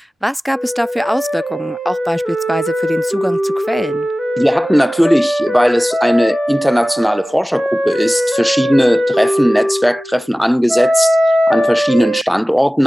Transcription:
0.53 0.98 B4 soft
0.97 1.45 D5 medium
1.43 1.88 C5 medium
1.86 2.27 B4 medium
2.25 2.68 A4 medium
2.67 3.10 B4 medium
3.11 3.65 G4 medium
3.64 4.20 A4 soft
4.19 4.65 B4 medium
4.63 5.04 C5 medium
5.05 5.49 D5 medium
5.48 5.93 B4 medium
5.91 6.32 E5 medium
6.30 7.34 D5 soft
7.51 7.94 C#5 medium
7.93 8.33 B4 medium
8.32 8.74 C#5 medium
8.72 9.15 B4 medium
9.14 9.92 G4 medium
10.70 11.53 E5 medium
11.51 11.91 D5 medium
11.89 12.21 C5 medium

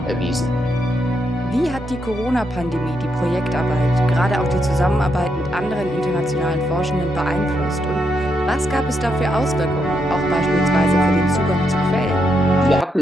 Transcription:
0.00 2.46 B1 soft
0.00 2.53 B2 soft
0.00 2.47 B2 soft
0.00 0.84 F#3 soft
0.00 2.58 F#3 soft
0.00 2.62 B3 soft
0.00 1.78 B3 soft
0.00 2.46 B3 soft
0.00 3.88 D4 soft
0.00 2.33 B4 soft
0.00 0.23 D5 soft
0.00 2.33 D5 soft
0.00 2.50 F#5 soft
0.23 0.47 F#5 soft
0.46 0.69 B5 soft
0.69 0.92 D6 soft
0.92 1.39 F#3 soft
0.92 1.15 B5 soft
1.15 1.38 F#5 soft
1.37 1.84 G3 soft
1.37 1.60 D5 soft
1.62 1.83 F#5 soft
1.82 2.27 A3 soft
1.82 2.05 B5 soft
2.07 2.28 D6 soft
2.28 2.68 B3 soft
2.28 2.50 B5 soft
2.51 5.13 B2 soft
2.51 2.72 F#5 soft
2.59 5.05 F#3 soft
2.64 5.09 B3 soft
2.68 4.32 B1 medium
2.68 4.33 B2 medium
2.68 4.39 D4 medium
2.68 5.14 F#4 soft
2.68 5.13 F#4 medium
2.68 2.87 F#4 soft
2.68 7.51 F#4 soft
2.68 7.51 B4 soft
2.68 5.14 B4 medium
2.68 5.13 F#5 medium
2.72 2.88 B4 soft
2.72 2.83 F#5 soft
3.12 3.28 F#4 soft
3.12 3.30 B4 soft
3.12 3.22 F#5 soft
3.53 3.69 F#4 soft
3.53 3.71 B4 soft
3.53 3.63 F#5 soft
3.95 4.12 F#4 soft
3.95 4.14 B4 soft
3.95 4.04 F#5 soft
4.36 5.18 C#2 soft
4.36 5.18 C#3 soft
4.36 5.02 C#4 medium
4.36 4.54 F#4 soft
4.36 4.52 B4 soft
4.36 4.45 F#5 soft
4.77 4.95 F#4 soft
4.77 4.94 B4 soft
4.77 4.86 F#5 soft
5.01 7.35 D3 soft
5.06 7.40 F#3 soft
5.10 7.54 B3 soft
5.15 7.51 D2 medium
5.15 7.50 D3 medium
5.15 6.77 B3 medium
5.15 7.49 F#4 soft
5.15 6.72 F#4 medium
5.15 5.34 F#4 soft
5.15 6.73 B4 medium
5.15 5.26 F#5 soft
5.15 6.72 F#5 medium
5.19 5.35 B4 medium
5.57 5.73 F#4 soft
5.57 5.75 B4 soft
5.57 5.66 F#5 soft
5.95 6.11 F#4 soft
5.95 6.15 B4 soft
5.95 6.05 F#5 soft
6.36 6.52 F#4 soft
6.36 6.54 B4 soft
6.36 6.46 F#5 soft
6.75 7.18 F#3 medium
6.75 7.53 F#4 medium
6.75 6.91 F#4 soft
6.75 7.53 B4 medium
6.75 6.95 B4 soft
6.75 6.85 F#5 soft
6.75 7.53 F#5 medium
7.14 7.53 D4 medium
7.14 7.30 F#4 soft
7.14 7.33 B4 soft
7.14 7.24 F#5 soft
7.37 9.78 D3 soft
7.41 9.69 F#3 soft
7.46 9.74 A3 soft
7.50 9.79 D2 medium
7.50 9.78 F#4 soft
7.50 11.92 F#4 medium
7.50 9.80 F#4 medium
7.50 8.79 F#4 medium
7.50 9.81 A4 medium
7.50 11.92 A4 medium
7.50 7.62 F#5 medium
7.54 9.80 D3 medium
7.54 7.70 F#4 medium
7.54 7.71 A4 medium
7.54 9.80 F#5 medium
7.94 8.10 F#4 soft
7.94 8.10 A4 soft
7.94 8.03 F#5 medium
8.30 8.48 F#4 medium
8.30 8.46 A4 medium
8.30 8.40 F#5 medium
8.70 8.86 F#4 soft
8.70 8.86 A4 medium
8.70 8.79 F#5 soft
9.07 9.83 E4 medium
9.07 9.24 F#4 medium
9.07 9.24 A4 soft
9.07 9.16 F#5 soft
9.45 9.62 F#4 soft
9.45 9.61 A4 medium
9.45 9.53 F#5 soft
9.65 11.92 F#2 medium
9.70 11.96 F#3 soft
9.75 12.01 A3 soft
9.79 12.09 F#1 medium
9.79 11.36 D4 loud
9.79 12.06 F#4 soft
9.79 11.33 F#4 medium
9.79 11.33 A4 medium
9.83 12.09 F#2 medium
9.83 10.00 F#4 medium
9.83 9.99 A4 medium
9.83 9.92 F#5 medium
9.83 11.33 F#5 medium
10.21 10.39 F#4 medium
10.21 10.37 A4 medium
10.21 10.29 F#5 medium
10.58 10.76 F#4 medium
10.58 10.75 A4 medium
10.58 10.67 F#5 medium
10.97 11.15 F#4 medium
10.97 11.14 A4 medium
10.97 11.06 F#5 medium
11.34 11.72 A3 medium
11.34 12.09 F#4 medium
11.34 11.53 F#4 medium
11.34 12.09 A4 medium
11.34 11.51 A4 medium
11.34 12.08 F#5 medium
11.34 11.44 F#5 medium
11.72 12.11 A3 medium
11.72 11.90 F#4 medium
11.72 11.89 A4 medium
11.72 11.82 F#5 medium
11.93 12.81 F#2 medium
11.97 12.81 F#3 medium
12.02 12.81 A3 medium
12.07 12.81 F#1 medium
12.07 12.81 F#2 medium
12.07 12.81 C#4 loud
12.07 12.81 F#4 medium
12.07 12.81 A4 medium
12.07 12.25 A4 medium
12.07 12.81 A4 medium
12.07 12.81 F#5 medium
12.11 12.28 F#4 medium
12.11 12.20 F#5 medium
12.48 12.65 F#4 medium
12.48 12.64 A4 medium
12.48 12.58 F#5 medium

